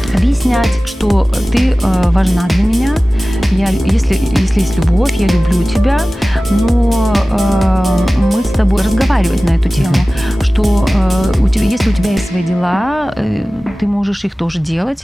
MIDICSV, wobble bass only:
0, 0, Header, 1, 2, 480
1, 0, Start_track
1, 0, Key_signature, 0, "minor"
1, 0, Tempo, 465116
1, 1138, Time_signature, 4, 2, 24, 8
1, 14329, End_track
2, 0, Start_track
2, 0, Title_t, "Wobble bass"
2, 0, Program_c, 0, 39
2, 80, Note_on_c, 0, 33, 100
2, 297, Note_off_c, 0, 33, 0
2, 319, Note_on_c, 0, 33, 97
2, 776, Note_off_c, 0, 33, 0
2, 1038, Note_on_c, 0, 33, 99
2, 1122, Note_off_c, 0, 33, 0
2, 1138, Note_on_c, 0, 33, 96
2, 1496, Note_off_c, 0, 33, 0
2, 1518, Note_on_c, 0, 33, 98
2, 1736, Note_off_c, 0, 33, 0
2, 1759, Note_on_c, 0, 33, 95
2, 2082, Note_off_c, 0, 33, 0
2, 2097, Note_on_c, 0, 33, 93
2, 2456, Note_off_c, 0, 33, 0
2, 2718, Note_on_c, 0, 35, 92
2, 2802, Note_off_c, 0, 35, 0
2, 2817, Note_on_c, 0, 33, 89
2, 3042, Note_off_c, 0, 33, 0
2, 3057, Note_on_c, 0, 33, 89
2, 3522, Note_off_c, 0, 33, 0
2, 3537, Note_on_c, 0, 33, 89
2, 3896, Note_off_c, 0, 33, 0
2, 3919, Note_on_c, 0, 36, 97
2, 4242, Note_off_c, 0, 36, 0
2, 4258, Note_on_c, 0, 33, 101
2, 4616, Note_off_c, 0, 33, 0
2, 4637, Note_on_c, 0, 33, 90
2, 4722, Note_off_c, 0, 33, 0
2, 4736, Note_on_c, 0, 33, 95
2, 4962, Note_off_c, 0, 33, 0
2, 4977, Note_on_c, 0, 33, 97
2, 5336, Note_off_c, 0, 33, 0
2, 5357, Note_on_c, 0, 33, 96
2, 5576, Note_off_c, 0, 33, 0
2, 5597, Note_on_c, 0, 33, 101
2, 5922, Note_off_c, 0, 33, 0
2, 5938, Note_on_c, 0, 33, 93
2, 6296, Note_off_c, 0, 33, 0
2, 6556, Note_on_c, 0, 35, 92
2, 6641, Note_off_c, 0, 35, 0
2, 6656, Note_on_c, 0, 33, 97
2, 6881, Note_off_c, 0, 33, 0
2, 6897, Note_on_c, 0, 33, 94
2, 7362, Note_off_c, 0, 33, 0
2, 7377, Note_on_c, 0, 33, 96
2, 7736, Note_off_c, 0, 33, 0
2, 7757, Note_on_c, 0, 33, 96
2, 7975, Note_off_c, 0, 33, 0
2, 7997, Note_on_c, 0, 33, 96
2, 8455, Note_off_c, 0, 33, 0
2, 8717, Note_on_c, 0, 33, 97
2, 8801, Note_off_c, 0, 33, 0
2, 8817, Note_on_c, 0, 33, 93
2, 9176, Note_off_c, 0, 33, 0
2, 9197, Note_on_c, 0, 33, 104
2, 9415, Note_off_c, 0, 33, 0
2, 9438, Note_on_c, 0, 33, 93
2, 9762, Note_off_c, 0, 33, 0
2, 9778, Note_on_c, 0, 33, 97
2, 10136, Note_off_c, 0, 33, 0
2, 10399, Note_on_c, 0, 35, 94
2, 10483, Note_off_c, 0, 35, 0
2, 10497, Note_on_c, 0, 33, 90
2, 10722, Note_off_c, 0, 33, 0
2, 10738, Note_on_c, 0, 33, 90
2, 11202, Note_off_c, 0, 33, 0
2, 11218, Note_on_c, 0, 33, 93
2, 11576, Note_off_c, 0, 33, 0
2, 11600, Note_on_c, 0, 33, 101
2, 11817, Note_off_c, 0, 33, 0
2, 11839, Note_on_c, 0, 33, 97
2, 12057, Note_off_c, 0, 33, 0
2, 12558, Note_on_c, 0, 33, 98
2, 12642, Note_off_c, 0, 33, 0
2, 14329, End_track
0, 0, End_of_file